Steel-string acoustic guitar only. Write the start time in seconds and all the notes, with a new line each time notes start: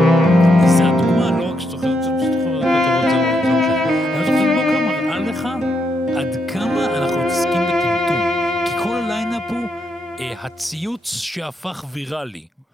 Already playing: A#3 C4 E4
0.24 G2
0.63 C4
1.02 A#3
1.42 F2
1.82 C4
2.22 D#4
2.61 E2 C4
3.02 C4
3.43 C4
3.85 D#3
4.27 C4
4.71 D#4
5.15 F2
5.61 C4
6.08 D#4
6.55 F2
6.60 F3
6.65 C4
6.70 D#4
6.75 G#4